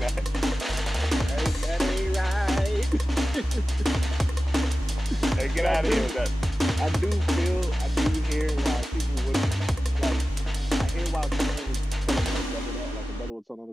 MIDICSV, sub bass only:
0, 0, Header, 1, 2, 480
1, 0, Start_track
1, 0, Tempo, 342857
1, 122, Time_signature, 4, 2, 24, 8
1, 18620, End_track
2, 0, Start_track
2, 0, Title_t, "Sub bass"
2, 0, Program_c, 0, 38
2, 0, Note_on_c, 0, 31, 90
2, 823, Note_off_c, 0, 31, 0
2, 967, Note_on_c, 0, 31, 88
2, 1322, Note_on_c, 0, 39, 78
2, 1343, Note_off_c, 0, 31, 0
2, 1562, Note_on_c, 0, 34, 84
2, 1583, Note_off_c, 0, 39, 0
2, 2023, Note_off_c, 0, 34, 0
2, 2040, Note_on_c, 0, 29, 102
2, 2865, Note_off_c, 0, 29, 0
2, 2889, Note_on_c, 0, 36, 87
2, 4664, Note_off_c, 0, 36, 0
2, 4807, Note_on_c, 0, 36, 89
2, 5393, Note_off_c, 0, 36, 0
2, 5401, Note_on_c, 0, 37, 81
2, 5863, Note_off_c, 0, 37, 0
2, 5880, Note_on_c, 0, 37, 100
2, 6706, Note_off_c, 0, 37, 0
2, 6727, Note_on_c, 0, 32, 87
2, 8503, Note_off_c, 0, 32, 0
2, 8649, Note_on_c, 0, 32, 88
2, 9235, Note_off_c, 0, 32, 0
2, 9244, Note_on_c, 0, 41, 83
2, 9704, Note_off_c, 0, 41, 0
2, 9722, Note_on_c, 0, 39, 99
2, 10546, Note_off_c, 0, 39, 0
2, 10565, Note_on_c, 0, 34, 87
2, 12342, Note_off_c, 0, 34, 0
2, 12488, Note_on_c, 0, 34, 85
2, 13075, Note_off_c, 0, 34, 0
2, 13084, Note_on_c, 0, 43, 84
2, 13544, Note_off_c, 0, 43, 0
2, 13560, Note_on_c, 0, 36, 101
2, 14386, Note_off_c, 0, 36, 0
2, 14407, Note_on_c, 0, 31, 87
2, 16184, Note_off_c, 0, 31, 0
2, 16326, Note_on_c, 0, 31, 88
2, 16922, Note_on_c, 0, 34, 83
2, 16943, Note_off_c, 0, 31, 0
2, 17163, Note_on_c, 0, 31, 83
2, 17184, Note_off_c, 0, 34, 0
2, 17379, Note_off_c, 0, 31, 0
2, 17400, Note_on_c, 0, 29, 83
2, 18620, Note_off_c, 0, 29, 0
2, 18620, End_track
0, 0, End_of_file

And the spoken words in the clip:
that. Right, right. That ain't right. hey, get out of here with that. I do feel I do hear why people would like I hear why someone was telling another brother that, like a brother would tell another